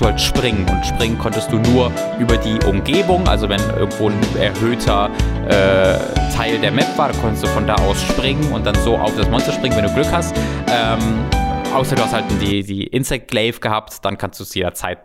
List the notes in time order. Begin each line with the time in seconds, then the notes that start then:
Already playing: D3 E3 C#4 E4 F#4 A4
0.03 C#2 C#4 E4 F#4 B4 F#5, muted clean electric guitar stroke, kick, closed hi-hat
0.20 C#4
0.35 C#4 E4 F#4 A4, snare, closed hi-hat
0.52 E2 A3
0.67 D2 D3 E3 G3 D4 E4 G4 B4 G5, muted clean electric guitar stroke, kick, closed hi-hat
0.84 C#2 B3
1.00 D2 E4, closed hi-hat
1.32 D4 E4 G4 A4 E5, muted clean electric guitar stroke, closed hi-hat
1.48 D3 B3
1.64 E2 D4 E4 G4 B4, snare, closed hi-hat
1.81 muted clean electric guitar stroke
1.96 D4 E4 G4 B4 E5, closed hi-hat
2.13 A3
2.28 D4 E4 G4 B4 C#5, kick, closed hi-hat
2.45 B3
2.61 D2 D4 E4 G4 B4, muted clean electric guitar stroke, kick, closed hi-hat
2.77 D4
2.93 D4 E4 G4 B4 E5, snare, closed hi-hat
3.10 E2 B3
3.25 A1 A2 A3 C#4 E4 G4 A4, muted clean electric guitar stroke, kick, closed hi-hat
3.42 G#1 B3
3.58 A1 A3 C#5, closed hi-hat
3.90 C#4 E4 G4 A4, muted clean electric guitar stroke, closed hi-hat
4.06 A2 B3 C#4 E4 G4
4.22 B1 C#4 E4 G4 B4, snare, closed hi-hat
4.39 muted clean electric guitar stroke
4.55 C#4 E4 G4 A4 B5, closed hi-hat
4.71 A3 A5
4.87 C#4 E4 G4 A4 G5, kick, closed hi-hat
5.03 B3 A5
5.19 A1 C#4 E4 G4 A4 G5, muted clean electric guitar stroke, kick, closed hi-hat
5.35 C#4
5.51 B1 C#4 E4 G4 A4 E5 F#5, snare, closed hi-hat
5.68 A3 E5
5.84 C#2 C#4 E4 G4 A4 E5, muted clean electric guitar stroke, open hi-hat
6.00 B3
6.16 D2 D3 F#3 C#4 D4 F#4 A4 F#5, kick, crash
6.32 muted clean electric guitar stroke
6.48 B3 C#4 D4 F#4 A4, closed hi-hat
6.64 D3 E4 G4 B4
6.80 C#4 D4 F#4 A4 F#5, snare, closed hi-hat, tambourine
6.97 A3
7.13 D2 C#4 D4 F#4 A4, muted clean electric guitar stroke, closed hi-hat
7.29 A3
7.45 D2 C#4 D4 F#4 A4 C#5, muted clean electric guitar stroke, closed hi-hat
7.61 B3
7.77 C#2 F#3 A3 C#4 D4 F#4 A4, kick, closed hi-hat
7.94 closed hi-hat
8.09 C#4 D4 F#4 B4 D5, snare, closed hi-hat, tambourine
8.26 B1 F#3
8.41 C2 C#4 D4 F#4 B4, muted clean electric guitar stroke, closed hi-hat
8.58 C#2 A3
8.74 D2 D3 F#3 C#4 E4 F#4 A4 C#5, kick, closed hi-hat
8.90 muted clean electric guitar stroke
9.06 B3 C#4 E4 F#4 A4, closed hi-hat
9.23 D3, kick
9.38 C#4 E4 F#4 A4 E5, snare, closed hi-hat, tambourine
9.55 A3
9.71 E2 C#4 E4 F#4 A4 E5, muted clean electric guitar stroke, closed hi-hat
9.87 A3, closed hi-hat
10.03 E2 C#4 E4 F#4 A4, muted clean electric guitar stroke, closed hi-hat
10.20 B3
10.35 C#2 A3 C#4 E4 F#4 B4, closed hi-hat
10.67 C#4 E4 F#4 A4 F#5, muted clean electric guitar stroke, snare, closed hi-hat, tambourine
10.84 B1
11.00 C2 B3 C#4 E4 F#4 B4, closed hi-hat
11.16 C#2 C#4
11.32 D2 D3 G3 B3 D4 G4 B4 G5, kick, closed hi-hat
11.48 muted clean electric guitar stroke
11.64 B3 D4 F#4 G4 A4 B4, closed hi-hat
11.81 D3 D4 G4 B4
11.96 B3 D4 G4 B4 G5, snare, closed hi-hat, tambourine
12.13 A3
12.29 D2 B3 D4 F#4 G4 A4 B4, muted clean electric guitar stroke, closed hi-hat
12.45 A3, closed hi-hat